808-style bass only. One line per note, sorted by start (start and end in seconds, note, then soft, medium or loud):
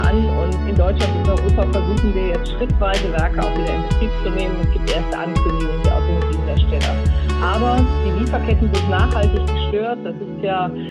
0.04 0.74 D2 loud
0.76 1.02 D2 loud
1.01 1.24 F#2 loud
1.25 1.48 D2 loud
1.49 1.96 D2 loud
1.97 2.67 E1 loud
2.70 2.96 E1 loud
2.94 3.08 F#1 loud
3.06 3.18 E1 loud
3.18 3.68 E1 loud
3.67 3.80 B1 loud
3.79 3.90 E1 loud
3.91 4.61 E1 loud
4.63 5.10 E1 loud
5.36 5.83 E1 loud
5.85 6.54 D2 loud
6.57 7.04 D2 loud
7.06 7.75 D2 loud
7.78 8.48 D2 loud
8.51 8.77 D2 loud
8.75 8.98 F#2 loud
8.99 9.22 D2 loud
9.23 9.70 D2 loud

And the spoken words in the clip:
an und in Deutschland und Europa versuchen wir jetzt schrittweise Werke auch wieder in Betrieb zu nehmen. Es gibt erste Ankündigungen der Automobilhersteller. Aber die Lieferketten sind nachhaltig gestört. Das ist ja